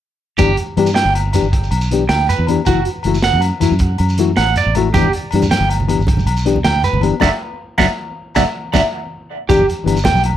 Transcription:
0.38 fingered electric bass G1, nylon-string guitar E3 B3 D4 G4, clean electric guitar G4, kick, closed hi-hat, low agogo, shekere
0.57 closed hi-hat
0.77 fingered electric bass G2, nylon-string guitar E3 B3 D4 G4, closed hi-hat, low agogo
0.86 shekere
0.95 clean electric guitar G5, snare, closed hi-hat, shekere
1.05 fingered electric bass G1
1.15 closed hi-hat, low agogo, shekere
1.33 nylon-string guitar E3 B3 D4 G4, closed hi-hat, low agogo, shekere
1.42 fingered electric bass G1, shekere
1.53 kick, closed hi-hat
1.63 shekere
1.71 fingered electric bass B1, closed hi-hat, low agogo
1.81 shekere
1.91 nylon-string guitar E3 B3 D4 G4, closed hi-hat, shekere
2.09 fingered electric bass D2, clean electric guitar G5, snare, closed hi-hat, low agogo
2.29 clean electric guitar B4, closed hi-hat, shekere
2.38 fingered electric bass E2
2.47 nylon-string guitar E3 B3 D4 G4, closed hi-hat, low agogo
2.65 fingered electric bass F#1, nylon-string guitar E3 A3 E4, clean electric guitar F#4, kick, closed hi-hat, low agogo, shekere
2.69 nylon-string guitar F#4
2.85 closed hi-hat
3.03 fingered electric bass F#1, nylon-string guitar E3 A3, closed hi-hat, low agogo
3.07 nylon-string guitar E4 F#4
3.14 shekere
3.22 clean electric guitar F#5, snare, closed hi-hat, shekere
3.33 fingered electric bass F#2
3.41 closed hi-hat, low agogo, shekere
3.60 nylon-string guitar E3 A3 E4 F#4, closed hi-hat, low agogo, shekere
3.71 fingered electric bass F#2, shekere
3.79 kick, closed hi-hat
3.98 fingered electric bass F#2, closed hi-hat, low agogo
4.09 shekere
4.18 nylon-string guitar E3 A3 E4 F#4, closed hi-hat, shekere
4.37 fingered electric bass A1, clean electric guitar F#5, snare, closed hi-hat, low agogo
4.56 clean electric guitar D5, closed hi-hat, shekere
4.66 fingered electric bass A1
4.75 nylon-string guitar E3 A3 E4 F#4, closed hi-hat, low agogo
4.94 fingered electric bass G1, nylon-string guitar E3 B3 D4 G4, clean electric guitar G4, kick, closed hi-hat, muted conga, low agogo, shekere
5.03 high conga, low conga
5.13 closed hi-hat
5.23 low conga
5.31 fingered electric bass G2, nylon-string guitar E3, closed hi-hat, low agogo
5.35 nylon-string guitar B3 D4 G4
5.42 low conga, shekere
5.51 clean electric guitar G5, snare, closed hi-hat, muted conga, shekere
5.61 fingered electric bass G1, high conga
5.69 closed hi-hat, low agogo, shekere
5.80 low conga
5.88 nylon-string guitar E3 B3 D4 G4, closed hi-hat, low agogo
5.99 fingered electric bass G1, low conga, shekere
6.07 kick, closed hi-hat, muted conga
6.17 high conga, low conga, shekere
6.26 fingered electric bass B1, closed hi-hat, low agogo
6.37 shekere
6.45 nylon-string guitar E3 B3 D4 G4, closed hi-hat, shekere
6.56 low conga
6.64 fingered electric bass D2, clean electric guitar G5, snare, closed hi-hat, muted conga, low agogo
6.75 high conga
6.84 clean electric guitar B4, closed hi-hat, low conga, shekere
6.93 fingered electric bass G1, low conga
7.01 nylon-string guitar E3 B3 D4 G4, closed hi-hat, low conga, low agogo
7.20 fingered electric bass F#1, nylon-string guitar F#3 A3 D4, clean electric guitar D5 E5 F#5, kick, snare, muted conga, low agogo, shekere
7.78 fingered electric bass F#1, nylon-string guitar F#3 A3 D4, clean electric guitar D5 E5 F#5, kick, snare, muted conga, low agogo, shekere
8.35 fingered electric bass F#1, nylon-string guitar F#3 A3 D4, clean electric guitar D5 E5 F#5, kick, snare, muted conga, low agogo, shekere
8.73 fingered electric bass F#1, nylon-string guitar F#3 A3 D4, clean electric guitar D5 E5 F#5, kick, snare, muted conga, low agogo, shekere
9.49 fingered electric bass G1, nylon-string guitar E3 B3 D4 G4, clean electric guitar G4, kick, closed hi-hat, muted conga, low agogo, shekere
9.59 high conga, low conga
9.69 closed hi-hat, shekere
9.84 fingered electric bass G1, nylon-string guitar E3 B3 D4 G4, closed hi-hat, low agogo, shekere
9.97 shekere
10.05 clean electric guitar G5, kick, snare, closed hi-hat, muted conga, low conga, shekere
10.14 fingered electric bass B1, high conga, shekere
10.24 closed hi-hat, low agogo
10.33 fingered electric bass G1

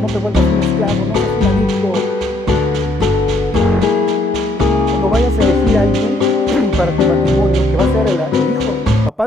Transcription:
Already playing: nylon-string guitar A2 G3 C4 E4
0.08 kick, snare
0.34 upright bass D2, nylon-string guitar D3 F#3 C4 E4, kick, cross-stick, snare
0.61 snare
0.87 upright bass A1, snare
1.14 nylon-string guitar B3 F#4 A4, kick, cross-stick, snare
1.41 upright bass G1, nylon-string guitar G3, kick, snare
1.68 snare
1.94 nylon-string guitar B3 F#4 A4, cross-stick, snare
2.21 kick, snare
2.47 upright bass D2, nylon-string guitar D3 B3 F#4 A4, kick, cross-stick, snare
2.74 snare
3.00 upright bass G1, nylon-string guitar B3 F#4 A4, snare
3.28 kick, snare
3.54 upright bass F#1, nylon-string guitar F#3 A#3 E4 G#4, kick, cross-stick, snare
3.81 nylon-string guitar A#3 E4 G#4, snare
4.07 snare
4.34 kick, snare
4.59 upright bass C#2, nylon-string guitar C#3 A#3 E4 G#4, kick, cross-stick, snare
4.87 snare
5.13 upright bass C#2, snare
5.40 nylon-string guitar C4 D4 G4, kick, cross-stick, snare
5.66 upright bass G#1, nylon-string guitar G#3, kick, snare
5.94 snare
6.20 nylon-string guitar C4 D4 G4, cross-stick, snare
6.47 kick, snare
6.73 upright bass D#2, nylon-string guitar D#3, kick, cross-stick, snare
6.98 nylon-string guitar C4 D4 G4, snare
7.25 upright bass C2, snare
7.53 kick, snare
7.79 upright bass D2, nylon-string guitar D3 C4 F#4 B4, kick, cross-stick, snare
8.06 snare
8.32 nylon-string guitar C4 F#4 B4, snare
8.60 kick, snare
8.86 upright bass A1, nylon-string guitar A2, kick, cross-stick, snare

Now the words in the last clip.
no te vuelvas un esclavo, no seas un adicto. Cuando vayas a elegir a alguien, para tu matrimonio, que va a ser el, hijo, el papá